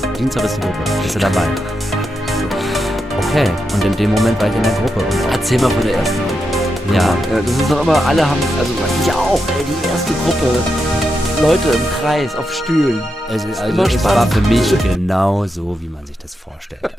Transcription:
Already playing: G#2 D#3 G#3 C4 G#4 C5 D#5 C6, riser
0.03 G#1 C4 D#4 G#4 C5 D#5, closed hi-hat
0.15 kick, closed hi-hat
0.27 closed hi-hat
0.39 G#1 C4 D#4 G#4 C5 D#5, open hi-hat
0.51 closed hi-hat
0.61 G#1 G#2 D#3 G#3 C4 D#4 G#4 C5 D#5 D6, kick, closed hi-hat
0.74 closed hi-hat
0.86 G#1 C4 D#4 G#4 C5 D#5, open hi-hat
0.98 closed hi-hat
1.09 kick, closed hi-hat
1.21 G#1 C4 D#4 G#4 C5 D#5, closed hi-hat
1.32 G#2 D#3 G#3 C4 G#4, open hi-hat
1.45 closed hi-hat
1.57 G#1 C4 D#4 G#4 C5 D#5, kick, closed hi-hat
1.69 closed hi-hat
1.81 open hi-hat
1.92 G#2 C4 D#4 G#4 C5 D#5, closed hi-hat
2.04 kick, closed hi-hat
2.16 closed hi-hat
2.28 G#1 C4 D#4 G#4 C5 D#5, open hi-hat
2.40 closed hi-hat
2.50 G1 G2 F3 A#3 D4 F4 G4 A#4 D5 F5 A#5, kick, closed hi-hat
2.63 closed hi-hat
2.75 G1 D4 F4 G4 A#4 D5, open hi-hat
2.87 closed hi-hat
2.99 kick, closed hi-hat
3.10 G1 D4 F4 G4 A#4 D5, closed hi-hat
3.21 G2 F3 A#3 D4 G4, open hi-hat
3.46 G1 D4 F4 G4 A#4 D5, kick, closed hi-hat
3.58 closed hi-hat
3.69 open hi-hat
3.81 G1 D4 F4 G4 A#4 D5, closed hi-hat
3.93 kick, closed hi-hat
4.05 closed hi-hat
4.17 G1 D4 F4 G4 A#4 D5, open hi-hat
4.29 closed hi-hat
4.39 G1 G2 F3 A#3 D4 F4 G4 A#4 D5, kick, closed hi-hat
4.52 closed hi-hat
4.64 G1 D4 F4 G4 A#4 D5, open hi-hat
4.76 closed hi-hat
4.87 kick, closed hi-hat
4.99 G1 D4 F4 G4 A#4 D5, closed hi-hat
5.11 G2 F3 A#3 D4 G4, open hi-hat
5.23 closed hi-hat
5.35 G1 D4 F4 G4 A#4 D5, kick, closed hi-hat
5.47 closed hi-hat
5.58 G2 F3 A#3 D4 G4, open hi-hat
5.70 G1 D4 F4 G4 A#4 D5, closed hi-hat
5.82 kick, closed hi-hat
5.93 G2 F3 A#3 D4 G4, closed hi-hat
6.05 G2 D4 F4 G4 A#4 D5, open hi-hat
6.28 F1 F3 G#3 C4 F4 G4 G#4 C5 G5 C6, kick, closed hi-hat
6.41 closed hi-hat
6.53 F1 C4 F4 G4 G#4 C5, open hi-hat
6.65 closed hi-hat
6.76 kick, closed hi-hat
6.88 F1 C4 F4 G4 G#4 C5, closed hi-hat
6.99 F3 G#3 C4 G5, open hi-hat
7.12 closed hi-hat
7.24 F1 C4 F4 G4 G#4 C5, kick, closed hi-hat
7.35 closed hi-hat
7.47 open hi-hat
7.59 F1 C4 F4 G4 G#4 C5, closed hi-hat
7.71 kick, closed hi-hat
7.83 closed hi-hat
7.94 F1 C4 F4 G4 G#4 C5, open hi-hat
8.06 closed hi-hat
8.17 F1 F3 G#3 C4 F4 G4 G#4 C5, kick, closed hi-hat
8.30 closed hi-hat
8.42 F1 C4 F4 G4 G#4 C5, open hi-hat
8.54 closed hi-hat
8.65 kick, closed hi-hat
8.77 F1 C4 F4 G4 G#4 C5, closed hi-hat
8.88 F3 G#3 C4 G5, open hi-hat
9.01 closed hi-hat
9.13 F1 C4 F4 G4 G#4 C5, kick, closed hi-hat
9.24 closed hi-hat
9.36 open hi-hat
9.48 F2 C4 F4 G4 G#4 C5, closed hi-hat
9.60 kick, closed hi-hat
9.72 closed hi-hat
9.84 F2 C4 F4 G4 G#4 C5, open hi-hat
9.96 closed hi-hat
10.06 D#1 D#3 G3 A#3 D#4 G4 A#4 D#5 D#6, kick, closed hi-hat
10.19 closed hi-hat
10.31 D#1 A#3 D#4 G4 A#4 D#5, kick, open hi-hat
10.43 closed hi-hat
10.54 kick, closed hi-hat
10.66 D#1 A#3 D#4 G4 A#4 D#5, closed hi-hat
10.77 D#3 G3 A#3 G4, kick, open hi-hat
10.90 closed hi-hat
11.02 D#1 A#3 D#4 G4 A#4 D#5, kick, closed hi-hat
11.14 closed hi-hat
11.25 kick, open hi-hat
11.37 D#1 A#3 D#4 G4 A#4 D#5, closed hi-hat
11.49 kick, closed hi-hat
11.61 closed hi-hat
11.72 D#1 A#3 D#4 G4 A#4 D#5, kick, open hi-hat
11.84 closed hi-hat
11.96 F6
13.85 G#1 G#3 C4 D#4 G#4 C5 D#5, kick, closed hi-hat, crash, impact, shaker
13.97 closed hi-hat, shaker
14.09 G#1 C4 D#4 G#4 C5 D#5, open hi-hat
14.21 closed hi-hat, shaker
14.32 kick, clap, closed hi-hat, shaker
14.44 G#1 C4 D#4 G#4 C5 D#5, closed hi-hat, shaker
14.56 open hi-hat
14.68 closed hi-hat, shaker
14.80 G#1 C4 D#4 G#4 C5 D#5, kick, closed hi-hat, shaker
14.92 closed hi-hat, shaker

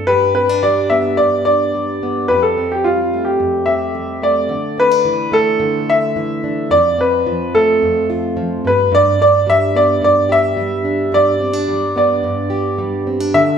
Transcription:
0.07 G2 G4 B4
0.35 C4 B4
0.49 D4
0.63 G3 D5
0.90 B3 E5
1.17 G2 D5
1.45 D4 D5
1.74 G3
2.03 B3
2.28 F2 G4 B4
2.43 A4
2.57 C4
2.72 G4
2.84 G3 F4
3.13 A3
3.25 G4
3.40 F2
3.66 C4 E5
3.95 G3
4.22 A3 D5
4.49 D3
4.78 C4 B4
4.91 D4
5.05 E3
5.32 A3 A4
5.60 D3
5.90 E5
6.16 E3
6.44 D4
6.71 F2 D5
6.98 C4 B4
7.26 F3
7.55 A3 A4
7.82 F2
8.10 F4
8.37 F3
8.65 G2 B4
8.92 G2 D5
9.19 D4 D5
9.47 G3 E5
9.75 B3 D5
10.02 G2 D5
10.29 G4 E5
10.57 G3
10.85 D4
11.12 G2 D5
11.40 C4
11.53 D4
11.68 G3
11.96 B3 D5
12.24 G2
12.50 G4
12.78 G3
13.07 C4
13.20 D4
13.34 D3 E5

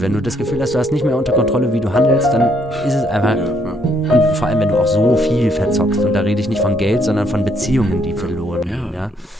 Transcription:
Already playing: A#2 F3 F4 A#4
0.10 C#3
0.39 G#4
0.47 A#4
0.54 G#4
0.62 A#4
0.72 G#4
1.01 C5
1.26 D#5
1.32 G#3 C#5
1.36 C#4 F4
1.94 D#5
1.98 C#3 A#4
2.09 C#5
2.24 F5
2.40 F5
3.22 A#3 C#4 F4
3.84 D#3
4.10 D#5
4.72 C5
5.03 A#3 D#4 G4 A#4
5.65 G#2 C4 G#4
5.97 C5
6.54 D#5
6.59 C#5
6.93 G#3 C4 D#4 D#5
7.61 C#2
7.91 G#4
8.54 C5

